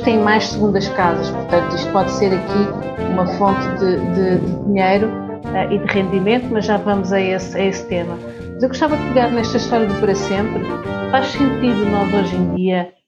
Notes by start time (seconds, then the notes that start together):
0.01 G2 G3 A#3 A#4, concert bass drum, snare
0.18 G4 A#4 D5
0.34 G4 A#4 D5
0.51 D2 D3, concert bass drum, snare
0.67 G4 A#4 D5
0.83 C4 G4 A#4 C5 D5
0.99 C2 E3 G3 G4, concert bass drum, snare, crash
1.17 E4 A#4 C5
1.33 A#3 E4 A#4 C5
1.49 G1 C4 C5, concert bass drum, snare
1.66 E4 A#4 C5
1.82 E4 A#4 C5 E5
1.98 C2 E3 C4 C5, concert bass drum, snare
2.14 E4 A#4 C5
2.23 A#3 A#4
2.30 A3 E4 A4 A#4 C5
2.47 G1 G3 G4, concert bass drum, snare
2.63 E4 A#4 C5
2.72 A#3 A#4
2.80 C4 E4 A#4 C5, snare
2.97 F2 D3 A3 A4, concert bass drum, snare
3.12 F4 A4 C5
3.29 A3 F4 A4 C5
3.46 C2 C4 C5, concert bass drum, snare
3.62 F4 A4 C5
3.78 A#3 F4 A4 A#4 C5
3.95 F2 C3 A3 A4, concert bass drum, snare
4.11 F4 A4 C5
4.28 F4 A4 C5
4.45 C2 F3, concert bass drum, snare
4.60 F4 A4 C5
4.78 C4 F4 A4 C5, snare
4.94 G2 D3 G3 G4, concert bass drum, snare, crash
5.11 A#4
5.27 A3 A4 A#4
5.44 D2 D3 A#3 A#4, concert bass drum, snare
5.60 A#4
5.77 D4 A#4 D5
5.93 D#2 D#3 C4 C5, concert bass drum, snare
6.10 G4 C5 D#5
6.26 A#3 G4 A#4 C5 D#5
6.42 F2 C3 A3 A4, concert bass drum, snare
6.59 F4 C5 D#5
6.74 C4 F4 C5 D#5, snare
6.91 A#2 D3 A#3 A#4, concert bass drum, snare
7.07 F4 A#4 D5
7.24 F4 A#4 D5
7.41 F2, concert bass drum, snare
7.56 F4 A#4 D5
7.73 F4 A#4 D5
7.90 A#2, concert bass drum, snare
8.05 F4 A#4 D5
8.22 F4 A#4 D5
8.39 F2, concert bass drum, snare
8.55 F4 A#4 D5
8.71 F4 A#4 D5
8.88 D2 F4 A4, concert bass drum, snare, crash
9.05 D4 F4
9.20 F3 D4 F4 A4 C5
9.37 A1 G4 A4 D5, concert bass drum, snare
9.54 D4 F4
9.70 F3 D4 F4 D5 F5
9.86 D2 A4 D5, concert bass drum, snare
10.03 D4 F4
10.11 A4 C5
10.19 F3 D4 F4 G4 A#4
10.35 A1 F4 A4, concert bass drum, snare
10.52 D4 F4
10.60 A4 C5
10.68 F3 D4 F4 A#4 D5, snare
10.84 G2 D4 G4 A#4, concert bass drum, snare, crash
11.01 D4 G4
11.17 G3 D4 G4 A#4
11.33 D2 A#3 A4 C5, concert bass drum, snare
11.49 D4 G4
11.66 G3 D4 G4 A#4
11.82 F2 D4 F4 A4, concert bass drum, snare
11.99 A3 D4
12.15 A3 D4
12.32 F2 F4, concert bass drum, snare
12.49 A3 D4